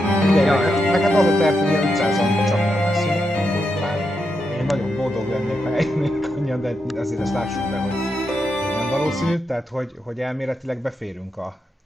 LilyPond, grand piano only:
\new Staff \with { instrumentName = "Grand piano" } { \time 6/8 \key c \minor \tempo 4. = 52 g,16 g'16 aes'16 g'16 d'16 g'16 d'16 g'16 d'16 g'16 d'16 g'16 | aes,16 c''16 d''16 c''16 f'16 c''16 g,16 aes'16 b'16 aes'16 f'16 aes'16 | c,16 g'16 aes'16 g'16 ees'16 g'16 ees'16 g'16 ees'16 g'16 ees'16 g'16 | \key c \major c,8 c'8 g'8 c''8 e'8 g,8 | }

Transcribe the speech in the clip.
Figyelj, ja, meg, ja. Hát, meg hát az a terv, hogy 500-an csak nem leszünk, bár én nagyon boldog lennék, ha eljönnék annyian, de azért ezt lássuk be, hogy, hogy nem valószínű, tehát hogy, hogy elméletileg beférünk a,